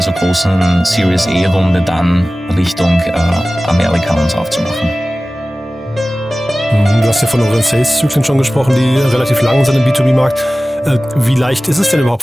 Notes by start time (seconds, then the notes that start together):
Already playing: D2 A2 D3 E5
0.16 F5
0.28 D2
0.61 F5
0.89 A2
0.93 E5
1.18 D5
1.26 F5
1.35 E5
1.52 D3
2.13 D3
2.75 D2 E5
3.16 F5
3.32 E5
3.36 A2
3.45 F5
3.57 E5
3.68 D5
3.80 F5
3.93 E5
3.99 D3
4.06 D5
4.16 C5
4.52 D5
4.61 D3 E5
5.24 D2
5.85 A2
5.96 C5
6.31 D5
6.48 D3 E5
6.85 F5
7.02 E5
7.09 D3
7.15 F5
7.27 E5
7.38 D5
7.53 E5
7.71 D2
8.33 A2
8.70 C5
8.95 D3 D5
9.05 D5
9.40 E5
9.56 D3
9.67 D5
10.19 D2
10.81 A2
11.43 D3
11.82 C5
12.05 D3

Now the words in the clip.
so großen Series E-Runde dann Richtung äh, Amerika uns aufzumachen. Mhm, du hast ja von euren Sales-Zyklen schon gesprochen, die relativ lang sind im B2B-Markt. Äh, wie leicht ist es denn überhaupt